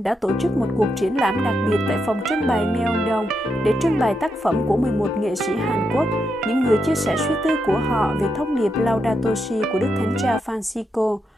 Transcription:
0.28 0.98 C2 medium
0.28 0.63 C4 medium
0.28 0.62 E4 medium
0.28 0.62 G4 medium
0.28 0.61 B4 medium
0.62 0.81 C4 soft
0.62 0.82 E4 soft
0.62 0.81 B4 medium
0.82 1.16 C4 medium
0.82 1.16 E4 medium
0.82 1.15 G4 medium
0.82 1.15 B4 medium
1.16 1.33 C4 soft
1.16 1.34 E4 soft
1.16 1.34 B4 soft
1.16 1.37 B4 medium
1.34 2.03 G2 medium
1.34 1.68 C4 medium
1.34 1.68 E4 medium
1.34 1.68 G4 medium
1.34 1.67 B4 medium
1.38 1.71 C5 medium
1.68 1.85 C4 soft
1.68 1.86 E4 soft
1.68 1.87 B4 soft
1.72 2.24 E5 medium
1.86 2.20 C4 medium
1.86 2.21 E4 medium
1.86 2.20 G4 medium
1.86 2.19 B4 medium
2.20 2.41 C4 soft
2.20 2.40 E4 soft
2.20 2.40 B4 medium
2.25 2.43 G5 medium
2.40 3.09 F2 medium
2.40 2.74 E4 medium
2.40 2.73 F4 medium
2.40 2.74 A4 medium
2.40 2.71 C5 medium
2.40 2.60 F#5 medium
2.60 2.86 F5 medium
2.73 2.92 E4 soft
2.73 2.93 F4 soft
2.73 2.92 C5 soft
2.86 2.97 F5 medium
2.93 3.27 E4 medium
2.93 3.26 F4 medium
2.93 3.27 A4 medium
2.93 3.25 C5 medium
2.97 3.29 E5 medium
3.26 3.43 E4 soft
3.26 3.44 F4 soft
3.26 3.44 C5 soft
3.30 3.48 D5 medium
3.44 4.14 C2 medium
3.44 3.79 E4 medium
3.44 3.78 F4 medium
3.44 3.79 A4 medium
3.44 3.77 C5 medium
3.50 3.97 C5 medium
3.78 3.98 E4 soft
3.78 3.97 F4 soft
3.78 3.98 C5 soft
3.98 4.32 E4 medium
3.98 4.31 F4 medium
3.98 4.32 A4 medium
3.98 4.30 C5 medium
4.32 4.51 E4 soft
4.32 4.50 F4 soft
4.32 4.50 C5 medium
4.50 5.08 D2 medium
4.50 4.85 D4 medium
4.50 4.85 F4 medium
4.50 4.85 A4 medium
4.50 4.83 C5 medium
4.84 5.03 D4 soft
4.84 5.04 F4 medium
4.84 5.04 C5 medium
5.04 5.38 D4 medium
5.04 5.37 F4 medium
5.04 5.38 A4 medium
5.04 5.36 C5 medium
5.37 5.57 D4 soft
5.37 5.57 F4 soft
5.37 5.56 G4 medium
5.37 5.57 C5 soft
5.57 6.26 A1 medium
5.57 5.91 D4 medium
5.57 5.91 F4 medium
5.57 5.92 A4 medium
5.57 5.91 A4 medium
5.57 5.89 C5 medium
5.90 6.10 D4 soft
5.90 6.10 F4 soft
5.90 6.30 C5 medium
5.90 6.10 C5 soft
6.11 6.44 D4 medium
6.11 6.44 F4 medium
6.11 6.44 A4 medium
6.11 6.44 C5 medium
6.30 6.45 B4 medium
6.43 6.64 D4 soft
6.43 6.64 F4 soft
6.43 6.63 C5 medium
6.43 6.61 F5 medium
6.61 7.32 G1 medium
6.61 6.98 D4 medium
6.61 6.97 G4 medium
6.61 6.72 F5 medium
6.66 6.97 F4 medium
6.66 6.96 B4 medium
6.72 7.02 E5 medium
6.97 7.17 D4 soft
6.97 7.17 F4 soft
6.97 7.16 B4 medium
7.06 7.23 D#5 medium
7.18 7.51 D4 medium
7.18 7.51 F4 medium
7.18 7.50 G4 medium
7.18 7.51 B4 medium
7.23 7.51 D5 medium
7.49 7.70 F4 soft
7.49 7.70 B4 soft
7.49 7.69 C5 medium
7.54 7.70 D4 soft
7.68 8.37 D2 medium
7.68 8.04 D4 medium
7.68 8.03 F4 medium
7.68 8.03 G4 soft
7.68 8.18 B4 medium
7.68 8.02 B4 medium
8.03 8.22 D4 soft
8.03 8.22 F4 soft
8.03 8.22 B4 soft
8.22 8.56 D4 medium
8.22 8.56 F4 medium
8.22 8.56 G4 medium
8.22 8.54 B4 medium
8.55 8.75 D4 soft
8.55 8.75 F4 medium
8.55 8.74 B4 medium
8.74 9.43 C2 medium
8.74 9.08 C4 medium
8.74 9.07 E4 medium
8.74 9.08 G4 medium
8.74 9.06 B4 medium
9.07 9.25 C4 soft
9.07 9.25 E4 soft
9.07 9.25 B4 soft
9.25 9.60 C4 medium
9.25 9.60 E4 medium
9.25 9.60 G4 medium
9.25 9.59 B4 medium
9.60 9.80 C4 soft
9.60 9.80 E4 soft
9.60 9.79 B4 soft
9.60 9.82 D5 medium
9.80 10.36 G2 medium
9.80 10.14 C4 medium
9.80 10.14 E4 medium
9.80 10.14 G4 soft
9.80 10.13 B4 medium
9.80 10.16 E5 medium
10.14 10.32 C4 soft
10.14 10.32 E4 soft
10.14 10.33 B4 soft
10.14 10.40 G5 medium
10.33 10.40 C4 medium
10.33 10.40 E4 medium
10.33 10.40 G4 medium
10.33 10.40 B4 medium

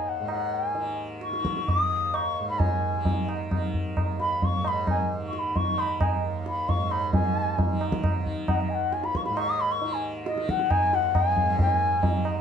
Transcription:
0.00 1.84 D#2 medium
0.00 0.20 G#2 medium
0.00 0.75 D#3 medium
0.00 0.10 G#5 medium
0.09 0.30 F#5 medium
0.20 2.39 G#2 medium
0.28 0.56 F#5 medium
0.28 tabla na medium
0.55 1.00 G#5 medium
0.75 1.31 D#3 medium
0.75 tabla tin medium
1.21 1.71 C#6 loud
1.21 tabla te medium
1.31 2.95 D#3 medium
1.31 tabla te medium
1.45 tabla ke medium
1.57 tabla te medium
1.68 2.16 D#6 loud
1.68 tabla tin medium
1.68 tabla ge medium
1.85 4.05 D#2 medium
2.14 2.48 C#6 medium
2.14 tabla na medium
2.40 4.60 G#2 medium
2.49 2.62 B5 medium
2.60 3.28 G#5 medium
2.60 tabla tin medium
2.60 tabla ge medium
2.95 3.51 D#3 medium
3.05 tabla tin medium
3.05 tabla ge medium
3.29 tabla na medium
3.51 5.13 D#3 medium
3.51 tabla na medium
3.51 tabla ge medium
3.74 tabla ge medium
3.97 tabla na medium
3.97 tabla ge medium
4.05 6.23 D#2 medium
4.20 4.46 B5 loud
4.20 tabla te medium
4.42 4.69 C#6 medium
4.42 tabla tin medium
4.42 tabla ge medium
4.60 6.77 G#2 medium
4.64 4.89 B5 medium
4.64 tabla na medium
4.87 5.10 G#5 medium
4.87 tabla na medium
4.87 tabla ge medium
5.13 5.70 D#3 medium
5.28 5.35 C#6 medium
5.33 5.40 C#6 medium
5.33 tabla te medium
5.39 5.58 B5 medium
5.56 5.81 C#6 medium
5.56 tabla tin medium
5.56 tabla ge medium
5.70 7.68 D#3 medium
5.78 6.01 B5 medium
5.78 tabla na medium
6.01 6.22 G#5 medium
6.01 tabla na medium
6.01 tabla ge medium
6.23 8.74 D#2 medium
6.46 6.71 B5 medium
6.46 tabla te medium
6.69 6.93 C#6 medium
6.69 tabla tin medium
6.69 tabla ge medium
6.77 7.14 G#2 medium
6.91 7.13 B5 medium
6.91 tabla na medium
7.13 9.28 G#2 medium
7.13 7.77 G#5 medium
7.13 tabla tin medium
7.13 tabla ge medium
7.58 tabla tin medium
7.58 tabla ge medium
7.68 8.20 D#3 medium
7.81 tabla na medium
7.92 tabla ke medium
8.04 tabla na medium
8.04 tabla ge medium
8.20 9.82 D#3 medium
8.26 tabla ge soft
8.48 8.62 F#5 medium
8.48 tabla na medium
8.48 tabla ge medium
8.60 8.71 D#5 medium
8.69 8.75 G#5 medium
8.74 10.89 D#2 medium
8.74 8.95 F#5 medium
8.93 9.06 G#5 loud
8.93 tabla te medium
9.04 9.18 B5 loud
9.04 tabla te medium
9.15 9.25 C#6 loud
9.15 tabla ke medium
9.25 11.43 G#2 medium
9.25 9.39 B5 medium
9.25 tabla te medium
9.37 9.51 C#6 loud
9.37 tabla na medium
9.50 9.62 D#6 loud
9.60 9.73 B5 loud
9.72 9.95 C#6 loud
9.82 10.36 D#3 medium
9.82 tabla tin medium
9.94 10.05 G#5 medium
10.26 10.51 D#5 loud
10.26 tabla te medium
10.36 11.95 D#3 medium
10.36 tabla te medium
10.49 10.72 F#5 loud
10.49 tabla ke medium
10.59 tabla te medium
10.71 10.96 G#5 loud
10.71 tabla na medium
10.71 tabla ge medium
10.89 12.40 D#2 medium
10.89 tabla te medium
10.95 11.17 F#5 loud
11.15 11.60 G#5 loud
11.15 tabla na medium
11.15 tabla ge medium
11.37 tabla ge medium
11.43 12.40 G#2 medium
11.59 12.23 G#5 loud
11.59 tabla tin medium
11.59 tabla ge medium
11.95 12.40 D#3 medium
12.03 tabla tin loud
12.03 tabla ge medium
12.25 tabla na medium

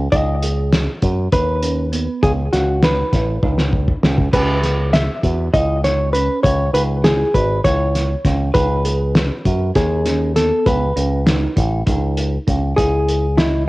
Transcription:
0.12 0.86 C#2 medium
0.12 0.36 D#4 medium
0.12 1.32 D#5 loud
0.12 kick loud
0.12 closed hi-hat medium
0.42 0.90 G#4 medium
0.42 closed hi-hat medium
0.73 snare loud
0.73 closed hi-hat medium
1.02 1.27 F#2 medium
1.02 1.26 F#4 medium
1.02 kick medium
1.02 closed hi-hat medium
1.32 2.06 D#2 medium
1.32 1.56 D#4 medium
1.32 2.25 B4 medium
1.32 kick medium
1.32 closed hi-hat medium
1.63 1.86 C#4 medium
1.63 closed hi-hat medium
1.92 2.40 B3 medium
1.92 closed hi-hat medium
2.23 2.47 C#2 medium
2.23 2.31 G#4 medium
2.23 kick loud
2.23 closed hi-hat medium
2.53 3.02 C#2 medium
2.53 2.76 C#4 medium
2.53 2.84 F#4 medium
2.53 snare soft
2.53 closed hi-hat medium
2.83 3.06 D#4 medium
2.83 4.00 B4 medium
2.83 snare loud
2.83 closed hi-hat medium
3.13 3.37 A1 medium
3.13 3.36 E4 medium
3.13 kick medium
3.13 snare soft
3.13 closed hi-hat medium
3.43 3.92 C#2 medium
3.43 3.90 D#4 medium
3.43 kick medium
3.58 snare medium
3.73 kick medium
3.88 kick medium
4.03 4.28 C#2 medium
4.03 4.27 C#4 medium
4.03 snare loud
4.18 kick medium
4.33 5.07 C#2 loud
4.33 4.57 C#4 medium
4.33 4.93 B4 medium
4.33 kick loud
4.33 closed hi-hat medium
4.33 crash medium
4.63 5.10 G#4 medium
4.63 snare soft
4.63 closed hi-hat medium
4.93 5.53 E5 loud
4.93 snare loud
4.93 closed hi-hat medium
5.23 5.48 E2 medium
5.23 5.47 F#4 medium
5.23 kick medium
5.23 closed hi-hat medium
5.53 6.28 C#2 medium
5.53 5.77 E4 medium
5.53 5.84 D#5 loud
5.53 kick medium
5.53 closed hi-hat medium
5.84 6.08 D#4 medium
5.84 6.12 C#5 medium
5.84 snare soft
5.84 closed hi-hat medium
6.13 6.62 C#4 medium
6.13 6.43 B4 medium
6.13 closed hi-hat medium
6.43 6.69 C#2 medium
6.43 6.74 C#5 medium
6.43 kick loud
6.43 closed hi-hat medium
6.73 7.23 C#2 medium
6.73 6.98 D#4 medium
6.73 6.82 B4 medium
6.73 closed hi-hat medium
7.04 7.28 E4 medium
7.04 7.35 G#4 medium
7.04 snare loud
7.04 closed hi-hat medium
7.34 7.59 G#1 medium
7.34 7.58 F#4 medium
7.34 7.64 B4 medium
7.34 kick medium
7.34 closed hi-hat medium
7.64 8.14 C#2 medium
7.64 8.12 E4 medium
7.64 8.28 C#5 loud
7.64 kick medium
7.64 snare soft
7.64 closed hi-hat medium
7.95 snare soft
7.95 closed hi-hat medium
8.25 8.50 C#2 medium
8.25 8.49 C#4 medium
8.25 kick medium
8.25 snare soft
8.25 closed hi-hat medium
8.54 9.29 C#2 loud
8.54 8.79 D#4 medium
8.54 9.79 B4 medium
8.54 kick loud
8.54 closed hi-hat medium
8.85 9.32 G#4 medium
8.85 closed hi-hat medium
9.15 snare loud
9.15 closed hi-hat medium
9.45 9.70 F#2 medium
9.45 9.69 F#4 medium
9.45 kick medium
9.45 closed hi-hat medium
9.75 10.50 D#2 medium
9.75 9.99 D#4 medium
9.75 10.32 G#4 medium
9.75 kick medium
9.75 snare soft
9.75 closed hi-hat medium
10.06 10.29 C#4 medium
10.06 snare soft
10.06 closed hi-hat medium
10.36 10.83 B3 medium
10.36 10.67 A4 medium
10.36 snare soft
10.36 closed hi-hat medium
10.66 10.91 C#2 medium
10.66 12.44 B4 medium
10.66 kick loud
10.66 closed hi-hat medium
10.96 11.46 C#2 medium
10.96 11.20 C#4 medium
10.96 closed hi-hat medium
11.26 11.50 D#4 medium
11.26 snare loud
11.26 closed hi-hat medium
11.56 11.82 A1 medium
11.56 11.80 E4 medium
11.56 kick medium
11.56 closed hi-hat medium
11.87 12.37 C#2 medium
11.87 12.34 D#4 medium
11.87 kick loud
11.87 closed hi-hat medium
12.17 closed hi-hat medium
12.47 12.72 C#2 medium
12.47 12.71 C#4 medium
12.47 kick medium
12.47 closed hi-hat medium
12.76 13.68 C#2 medium
12.76 13.25 E4 medium
12.76 13.39 G#4 medium
12.76 kick medium
12.76 closed hi-hat medium
13.08 closed hi-hat medium
13.37 13.66 E4 medium
13.37 13.62 D#5 medium
13.37 snare loud
13.37 closed hi-hat medium

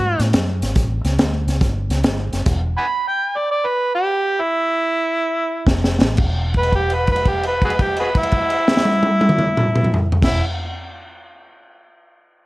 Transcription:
0.00 0.19 G#2 medium
0.00 0.20 F#4 medium
0.20 0.33 A2 medium
0.20 snare soft
0.20 closed hi-hat medium
0.33 0.61 F#2 medium
0.33 snare loud
0.33 closed hi-hat medium
0.62 0.75 G#1 medium
0.62 snare soft
0.62 closed hi-hat medium
0.76 1.04 A1 medium
0.76 kick loud
0.76 snare soft
0.76 closed hi-hat medium
1.05 1.18 C#2 medium
1.05 snare soft
1.05 closed hi-hat medium
1.18 1.46 D2 medium
1.18 snare loud
1.18 closed hi-hat medium
1.47 1.61 C#2 medium
1.47 snare soft
1.47 closed hi-hat medium
1.61 1.89 G1 loud
1.61 kick loud
1.61 snare soft
1.61 closed hi-hat medium
1.90 2.03 C#2 medium
1.90 snare soft
1.90 closed hi-hat medium
2.04 2.32 G1 medium
2.04 snare loud
2.04 closed hi-hat medium
2.33 2.46 F#1 medium
2.33 snare soft
2.33 closed hi-hat medium
2.46 2.74 E1 medium
2.46 kick loud
2.46 snare soft
2.46 closed hi-hat medium
2.46 crash medium
2.78 2.85 F#5 medium
2.78 2.86 G#5 medium
2.78 3.04 B5 loud
3.08 3.39 G5 medium
3.37 3.49 D5 medium
3.51 3.68 D5 loud
3.66 3.93 B4 loud
3.95 4.43 G4 loud
4.41 5.81 E4 loud
5.67 6.00 F1 medium
5.67 kick medium
5.67 snare medium
5.84 snare medium
6.01 6.18 A1 medium
6.01 snare loud
6.17 10.09 E1 medium
6.17 kick loud
6.17 crash medium
6.54 kick medium
6.54 crash soft
6.58 6.73 B4 loud
6.63 crash soft
6.72 6.95 G4 medium
6.72 kick medium
6.72 crash soft
6.90 7.09 B4 medium
6.90 crash soft
7.07 kick medium
7.07 crash soft
7.12 7.30 B4 medium
7.16 crash soft
7.25 7.44 G4 medium
7.25 kick medium
7.25 crash soft
7.43 7.63 B4 medium
7.43 crash soft
7.62 7.71 F#4 medium
7.62 7.73 G#4 medium
7.62 7.83 B4 medium
7.62 kick medium
7.62 crash soft
7.70 crash soft
7.79 7.98 G4 medium
7.79 kick medium
7.79 crash medium
7.97 8.08 F#4 medium
7.97 8.08 G#4 medium
7.97 8.20 B4 medium
7.97 crash soft
8.15 10.11 E4 loud
8.15 kick medium
8.15 crash medium
8.23 crash medium
8.32 kick medium
8.32 crash medium
8.50 crash soft
8.68 snare medium
8.77 snare medium
8.85 high tom medium
9.03 high tom medium
9.21 high tom medium
9.29 mid tom loud
9.39 mid tom medium
9.57 mid tom loud
9.76 mid tom loud
9.84 mid tom medium
9.94 floor tom loud
10.12 floor tom loud
10.22 10.40 E1 medium
10.22 10.42 E4 medium
10.22 kick loud
10.22 snare medium
10.22 crash loud

